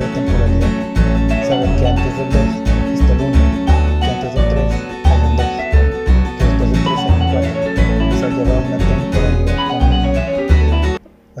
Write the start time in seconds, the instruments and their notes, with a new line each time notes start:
Already playing: steel-string acoustic guitar A2 E3 F#3 A3 C#4 A4, clean electric guitar A5
0.12 steel-string acoustic guitar F#3 A3 C#4 A4, muted upright bass stroke
0.26 upright bass E1, steel-string acoustic guitar F#3 A3 C#4 A4
0.46 steel-string acoustic guitar F#3 A3 C#4 A4
0.61 steel-string acoustic guitar A2 E3 F#3 A3 C#4 A4
0.80 steel-string acoustic guitar F#3 A3 C#4 A4, muted upright bass stroke
0.95 upright bass A1, steel-string acoustic guitar A2 E3 F#3 A3 C#4 A4
1.15 steel-string acoustic guitar F#3 A3 C#4 A4
1.28 steel-string acoustic guitar A2 E3 F#3 A3 C#4 A4, clean electric guitar E5
1.41 clean electric guitar C#5
1.48 steel-string acoustic guitar F#3 A3 C#4 A4, muted upright bass stroke
1.52 clean electric guitar F#5
1.62 upright bass E1, steel-string acoustic guitar F#3 A3 C#4 A4, clean electric guitar E5
1.75 clean electric guitar C#5
1.82 steel-string acoustic guitar F#3 A3 C#4 A4, clean electric guitar F#5
1.96 steel-string acoustic guitar A2 E3 F#3 A3 C#4 A4, clean electric guitar A5
2.16 steel-string acoustic guitar F#3 A3 C#4 A4, muted upright bass stroke
2.30 upright bass A1, steel-string acoustic guitar A2 E3 F#3 A3 C#4 A4
2.50 steel-string acoustic guitar F#3 A3 C#4 A4, muted upright bass stroke
2.65 upright bass A1, steel-string acoustic guitar A2 E3 F#3 A3 C#4 A4
2.85 steel-string acoustic guitar F#3 A3 C#4 A4, muted upright bass stroke
2.99 upright bass B1, steel-string acoustic guitar F#3 A3 C#4 A4
3.19 steel-string acoustic guitar F#3 A3 C#4 A4, muted upright bass stroke
3.33 upright bass C#2, steel-string acoustic guitar A2 E3 F#3 A3 C#4 A4
3.52 steel-string acoustic guitar F#3 A3 C#4 A4, muted upright bass stroke
3.67 upright bass D2, steel-string acoustic guitar D3 F#3 B3 F#4 A4, clean electric guitar A5
3.87 steel-string acoustic guitar B3 F#4 A4
4.01 steel-string acoustic guitar D3 F#3 B3 F#4 A4, clean electric guitar F#5
4.21 steel-string acoustic guitar B3 F#4 A4, clean electric guitar E5, muted upright bass stroke
4.36 upright bass A1, steel-string acoustic guitar F#3 B3 F#4 A4, clean electric guitar D5
4.56 steel-string acoustic guitar B3 F#4 A4
4.70 steel-string acoustic guitar D3 F#3 B3 F#4 A4
4.89 steel-string acoustic guitar B3 F#4 A4, muted upright bass stroke
5.04 upright bass D2, steel-string acoustic guitar D3 F#3 B3 F#4 A4, clean electric guitar A5
5.23 steel-string acoustic guitar B3 F#4 A4
5.38 steel-string acoustic guitar D3 F#3 B3 F#4 A4, clean electric guitar F#5
5.57 steel-string acoustic guitar B3 F#4 A4, clean electric guitar E5, muted upright bass stroke
5.71 upright bass C#2, steel-string acoustic guitar F#3 B3 F#4 A4, clean electric guitar A4
5.91 steel-string acoustic guitar B3 F#4 A4, muted upright bass stroke
6.06 upright bass B1, steel-string acoustic guitar D3 F#3 B3 F#4 A4
6.25 steel-string acoustic guitar B3 F#4 A4, muted upright bass stroke
6.39 upright bass A1, steel-string acoustic guitar A2 E3 F#3 A3 C#4 A4
6.59 steel-string acoustic guitar F#3 A3 C#4 A4
6.74 steel-string acoustic guitar A2 E3 F#3 A3 C#4 A4
6.86 clean electric guitar B5
6.94 steel-string acoustic guitar F#3 A3 C#4 A4, clean electric guitar F#5, muted upright bass stroke
7.07 upright bass E2, steel-string acoustic guitar F#3 A3 C#4 A4, clean electric guitar A5
7.21 clean electric guitar F#5
7.27 steel-string acoustic guitar F#3 A3 C#4 A4
7.32 clean electric guitar C#5
7.42 steel-string acoustic guitar A2 E3 F#3 A3 C#4 A4, clean electric guitar E5
7.55 clean electric guitar C#5
7.62 steel-string acoustic guitar F#3 A3 C#4 A4, muted upright bass stroke
7.66 clean electric guitar A4
7.76 upright bass A1, steel-string acoustic guitar A2 E3 F#3 A3 C#4 A4, clean electric guitar B4
7.89 clean electric guitar A4
7.96 steel-string acoustic guitar F#3 A3 C#4 A4
8.00 clean electric guitar E4
8.11 steel-string acoustic guitar A2 E3 F#3 A3 C#4 A4, clean electric guitar F#4
8.22 clean electric guitar A4
8.30 steel-string acoustic guitar F#3 A3 C#4 A4, muted upright bass stroke
8.44 upright bass G#1, steel-string acoustic guitar F#3 A3 C#4 A4
8.64 steel-string acoustic guitar F#3 A3 C#4 A4, muted upright bass stroke
8.79 upright bass F#1, steel-string acoustic guitar A2 E3 F#3 A3 C#4 A4
8.98 steel-string acoustic guitar F#3 A3 C#4 A4, muted upright bass stroke
9.12 upright bass E1, steel-string acoustic guitar E3 G#3 B3 C#4 G#4
9.32 steel-string acoustic guitar B3 C#4 G#4
9.47 steel-string acoustic guitar E3 G#3 B3 C#4 G#4
9.58 clean electric guitar B5
9.66 steel-string acoustic guitar B3 C#4 G#4, clean electric guitar F#5, muted upright bass stroke
9.80 upright bass B1, steel-string acoustic guitar G#3 B3 C#4 G#4, clean electric guitar G5
9.92 clean electric guitar F#5
10.00 steel-string acoustic guitar B3 C#4 G#4
10.04 clean electric guitar C#5
10.14 steel-string acoustic guitar E3 G#3 B3 C#4 G#4, clean electric guitar E5
10.27 clean electric guitar C#5
10.33 steel-string acoustic guitar B3 C#4 G#4, muted upright bass stroke
10.38 clean electric guitar G4
10.48 upright bass D2, steel-string acoustic guitar D3 F#3 B3 F#4 A4, clean electric guitar B4
10.61 clean electric guitar A4
10.67 steel-string acoustic guitar B3 F#4 A4
10.72 clean electric guitar E4
10.82 steel-string acoustic guitar D3 F#3 B3 F#4 A4, clean electric guitar F#4